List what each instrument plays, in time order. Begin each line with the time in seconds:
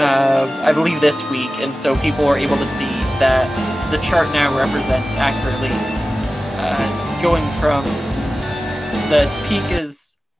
Already playing: overdriven electric guitar F#3 D4 F#4 A4, lead electric guitar A5
0.34 overdriven electric guitar F#3 D4 F#4 A4, lead electric guitar F5
0.62 overdriven electric guitar A2 A3 C4 D#4 A4
0.89 overdriven electric guitar A2 A3 C4 D#4 A4, lead electric guitar D#5, glockenspiel C6
1.43 overdriven electric guitar A2 A3 C4 D#4 A4
1.70 overdriven electric guitar A2 A3 C4 D#4 A4
1.92 fingered electric bass G1, overdriven electric guitar G2 D3, lead electric guitar G5, glockenspiel D6, kick, tambourine, crash
1.97 overdriven electric guitar G3 A#3 D4 A#4
2.21 fingered electric bass G1, crash
2.47 fingered electric bass G1, overdriven electric guitar G2 D3 G3 A#3 D4, lead electric guitar A5, glockenspiel D6, snare, tambourine, crash
2.51 overdriven electric guitar A#4
2.75 fingered electric bass D2, overdriven electric guitar G2 D3 G3 A#3 D4 A#4, tambourine, crash
3.00 fingered electric bass F1, overdriven electric guitar F3 C4 F4 A4, lead electric guitar G5, glockenspiel C6, kick, tambourine, crash
3.29 fingered electric bass F1, kick, tambourine, crash
3.56 fingered electric bass F1, overdriven electric guitar F3 C4 F4 A4, lead electric guitar F5, glockenspiel C6, snare, tambourine, crash
3.82 fingered electric bass F1, overdriven electric guitar F3 C4 F4 A4, kick, tambourine, crash
3.96 kick
4.07 fingered electric bass F#1, overdriven electric guitar F#3 D4, lead electric guitar D5, glockenspiel A5, kick, tambourine, crash
4.11 overdriven electric guitar F#4 A4
4.35 fingered electric bass F#1, lead electric guitar D5, glockenspiel A#5, crash
4.62 fingered electric bass A#1, overdriven electric guitar F#3 D4 F#4 A4, lead electric guitar F#5, glockenspiel D6, snare, tambourine, crash
4.76 lead electric guitar G5, glockenspiel D#6
4.89 fingered electric bass A1, overdriven electric guitar A2 A3 C4 D#4 A4, kick, tambourine, crash
5.16 fingered electric bass A1, overdriven electric guitar A2 A3 C4 D#4 A4, lead electric guitar A5, glockenspiel D#6, tambourine, crash
5.43 fingered electric bass A1, lead electric guitar A5, glockenspiel D#6, kick, tambourine, crash
5.69 fingered electric bass D#2, overdriven electric guitar A2 A3 C4 D#4 A4, snare, tambourine, crash
5.96 fingered electric bass A1, overdriven electric guitar A2 A3 C4 D#4 A4, kick, tambourine, crash
6.10 kick
6.23 fingered electric bass G1, overdriven electric guitar G2 D3 G3 A#3 D4 G4, kick, tambourine, crash
6.50 fingered electric bass G1, crash
6.65 snare
6.75 fingered electric bass G1, lead electric guitar D5, tambourine, crash
6.79 overdriven electric guitar G2 D3 G3 A#3 D4 G4, glockenspiel A#5, snare
7.04 fingered electric bass D2, overdriven electric guitar G2 D3 G3 A#3 D4 G4, lead electric guitar C5, glockenspiel A5, tambourine, crash
7.30 fingered electric bass F1, overdriven electric guitar F2 C3 F3 A3 C4, kick, tambourine, crash
7.35 overdriven electric guitar F4
7.58 fingered electric bass F1, kick, tambourine, crash
7.84 fingered electric bass F1, overdriven electric guitar F2 C3 F3 A3 C4, snare, tambourine, crash
7.88 overdriven electric guitar F4
8.11 fingered electric bass A#1, overdriven electric guitar F2 C3 F3 A3 C4 F4, kick, tambourine, crash
8.25 kick
8.38 fingered electric bass F#1, overdriven electric guitar F#3 A3 D4 F#4, kick, tambourine, crash
8.43 lead electric guitar A5, glockenspiel F#6
8.64 fingered electric bass F#1, tambourine, crash
8.92 fingered electric bass F#1, overdriven electric guitar F#3 A3 D4 F#4, glockenspiel D6, snare, tambourine, crash
8.96 lead electric guitar F#5
9.18 fingered electric bass G1, overdriven electric guitar G2 D3 G3 A#3 D4 G4, glockenspiel D6, kick, tambourine, crash
9.23 lead electric guitar G5
9.45 fingered electric bass G1, overdriven electric guitar G2 D3 G3 A#3 D4 G4, crash
9.72 fingered electric bass G1, kick, tambourine, crash